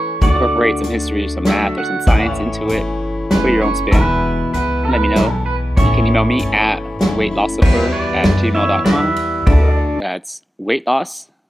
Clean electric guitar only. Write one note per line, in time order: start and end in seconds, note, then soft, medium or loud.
0.00 0.22 C#5 medium
0.22 1.47 D5 medium
1.47 1.77 E5 medium
1.78 2.35 F#5 medium
3.31 3.59 B4 medium
3.61 3.91 C#5 medium
3.91 4.50 B4 medium
4.54 4.84 B4 medium
4.85 5.29 B4 loud
5.29 5.42 A4 loud
5.46 5.54 B4 medium
5.77 6.96 C#5 medium